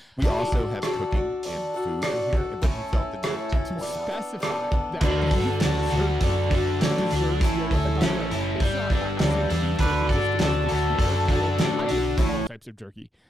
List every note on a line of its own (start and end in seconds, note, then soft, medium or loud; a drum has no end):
0.22 0.53 D3 medium
0.22 0.53 D4 medium
0.22 0.52 F#4 medium
0.22 0.50 A4 medium
0.22 kick medium
0.22 open hi-hat soft
0.52 0.83 D4 soft
0.52 0.83 F#4 soft
0.52 0.82 A4 soft
0.52 kick medium
0.82 1.13 D3 medium
0.82 1.14 D4 medium
0.82 1.14 F#4 medium
0.82 1.13 A4 medium
0.82 cross-stick medium
0.82 open hi-hat soft
1.12 1.45 F#4 soft
1.12 1.44 A4 medium
1.12 kick medium
1.17 1.44 D4 soft
1.43 1.74 D3 soft
1.43 1.74 D4 soft
1.43 1.75 F#4 medium
1.43 open hi-hat soft
1.48 1.73 A4 medium
1.74 2.02 D4 soft
1.74 2.02 F#4 soft
1.74 2.03 A4 medium
2.02 2.33 D3 medium
2.02 2.33 D4 medium
2.02 2.33 F#4 medium
2.02 2.33 A4 medium
2.02 cross-stick medium
2.02 open hi-hat soft
2.33 2.63 F#4 soft
2.33 2.63 A4 medium
2.33 kick medium
2.37 2.63 D4 soft
2.62 2.93 A2 medium
2.62 2.94 A3 medium
2.62 2.94 C#4 medium
2.62 2.93 E4 medium
2.62 2.91 A4 medium
2.62 kick medium
2.62 open hi-hat soft
2.92 3.22 C#4 soft
2.92 3.23 E4 soft
2.92 3.23 A4 medium
2.92 kick medium
3.23 3.53 A2 medium
3.23 3.54 A3 medium
3.23 3.54 C#4 medium
3.23 3.54 E4 medium
3.23 3.52 A4 medium
3.23 cross-stick medium
3.23 open hi-hat soft
3.52 3.82 C#4 soft
3.52 3.82 E4 soft
3.52 3.82 A4 soft
3.52 kick medium
3.80 4.12 G3 medium
3.80 4.11 B3 medium
3.80 4.12 D4 soft
3.80 4.10 A4 medium
3.80 open hi-hat soft
4.11 4.41 B3 medium
4.11 4.41 D4 soft
4.11 4.42 A4 soft
4.40 4.72 G3 medium
4.40 4.71 B3 medium
4.40 4.72 D4 medium
4.40 4.70 A4 medium
4.40 cross-stick medium
4.40 open hi-hat soft
4.71 5.03 B3 soft
4.71 5.02 D4 soft
4.71 5.02 A4 soft
4.71 kick medium
5.01 5.31 D2 medium
5.01 5.33 D3 medium
5.01 5.33 D4 medium
5.01 5.34 F#4 medium
5.01 kick medium
5.01 crash medium
5.05 5.33 A4 medium
5.31 5.61 G2 medium
5.31 5.64 A4 medium
5.31 kick medium
5.31 open hi-hat soft
5.36 5.63 D4 soft
5.36 5.64 F#4 soft
5.60 5.92 D2 medium
5.60 snare medium
5.60 open hi-hat medium
5.64 5.94 D3 medium
5.64 5.93 D4 medium
5.64 5.94 F#4 medium
5.64 5.93 A4 medium
5.90 6.21 D2 medium
5.90 7.41 F#4 medium
5.90 open hi-hat soft
5.94 6.22 D4 soft
5.94 6.23 F#4 soft
5.94 6.23 A4 soft
6.21 6.79 F#2 medium
6.21 6.53 D3 soft
6.21 6.53 D4 medium
6.21 6.53 F#4 medium
6.21 7.71 A4 medium
6.21 kick medium
6.21 open hi-hat medium
6.25 6.51 A4 medium
6.50 7.11 D4 medium
6.50 6.82 A4 medium
6.50 kick medium
6.50 open hi-hat soft
6.55 6.83 D4 soft
6.55 6.83 F#4 medium
6.81 7.10 A2 medium
6.81 7.12 D3 medium
6.81 7.13 D4 medium
6.81 7.13 F#4 medium
6.81 7.12 A4 medium
6.81 snare loud
6.81 open hi-hat medium
7.11 7.41 D2 medium
7.11 7.43 F#4 medium
7.11 7.42 A4 medium
7.11 open hi-hat soft
7.15 7.44 D4 soft
7.41 7.72 A2 medium
7.41 7.73 A3 medium
7.41 7.73 C#4 medium
7.41 7.73 E4 medium
7.41 kick loud
7.41 open hi-hat medium
7.45 7.73 A4 medium
7.71 8.00 D2 medium
7.71 8.02 E4 soft
7.71 8.03 A4 medium
7.71 kick medium
7.71 open hi-hat soft
7.77 8.01 C#4 soft
8.01 8.30 A1 medium
8.01 8.31 A2 medium
8.01 8.32 A3 medium
8.01 8.32 C#4 medium
8.01 8.32 E4 medium
8.01 8.31 A4 medium
8.01 snare loud
8.01 open hi-hat medium
8.31 8.59 F#1 medium
8.31 8.63 C#4 soft
8.31 8.62 E4 soft
8.31 8.62 A4 medium
8.31 open hi-hat soft
8.60 9.18 G1 medium
8.60 8.91 G3 medium
8.60 8.92 D4 medium
8.60 kick medium
8.60 open hi-hat medium
8.65 8.92 B3 medium
8.65 8.91 A4 medium
8.90 9.21 B3 soft
8.90 9.21 A4 medium
8.90 kick medium
8.90 open hi-hat soft
8.95 9.21 D4 soft
9.19 9.49 D2 medium
9.19 9.51 G3 medium
9.19 9.51 B3 medium
9.19 9.51 D4 medium
9.19 snare loud
9.19 open hi-hat medium
9.24 9.50 A4 medium
9.49 9.79 E2 medium
9.49 9.81 B3 soft
9.49 9.80 D4 medium
9.49 9.80 A4 medium
9.49 open hi-hat soft
9.54 9.80 D4 soft
9.79 10.08 D2 medium
9.79 10.10 D3 medium
9.79 10.10 D4 medium
9.79 10.11 F#4 medium
9.79 10.10 A4 medium
9.79 10.09 B4 loud
9.79 kick medium
9.79 open hi-hat medium
10.09 10.38 G2 medium
10.09 10.40 A4 medium
10.09 10.39 D5 medium
10.09 kick medium
10.09 open hi-hat soft
10.13 10.41 D4 soft
10.13 10.41 F#4 soft
10.39 10.68 D2 medium
10.39 10.70 D3 medium
10.39 10.71 D4 medium
10.39 10.71 F#4 medium
10.39 10.71 A4 medium
10.39 snare loud
10.39 open hi-hat medium
10.69 10.97 D2 medium
10.69 12.18 F#4 medium
10.69 11.00 A4 medium
10.69 open hi-hat soft
10.73 11.01 D4 soft
10.73 11.01 F#4 soft
10.98 11.56 F#2 medium
10.98 11.29 D3 medium
10.98 11.30 D4 medium
10.98 12.46 A4 medium
10.98 kick medium
10.98 open hi-hat medium
11.03 11.31 F#4 medium
11.03 11.29 A4 medium
11.28 11.85 D4 medium
11.28 11.58 F#4 medium
11.28 11.59 A4 medium
11.28 kick medium
11.28 open hi-hat medium
11.34 11.59 D4 soft
11.58 11.87 A2 medium
11.58 11.88 D3 medium
11.58 11.89 D4 medium
11.58 11.89 F#4 medium
11.58 11.87 A4 medium
11.58 snare loud
11.58 open hi-hat medium
11.86 12.17 B1 medium
11.86 12.17 D4 medium
11.86 12.19 F#4 medium
11.86 12.18 A4 medium
11.86 open hi-hat medium
11.91 12.19 D4 soft
12.17 12.47 A1 medium
12.17 12.47 A2 medium
12.17 12.47 A3 medium
12.17 12.47 C#4 medium
12.17 12.47 E4 medium
12.17 12.46 A4 loud
12.17 kick loud
12.17 open hi-hat medium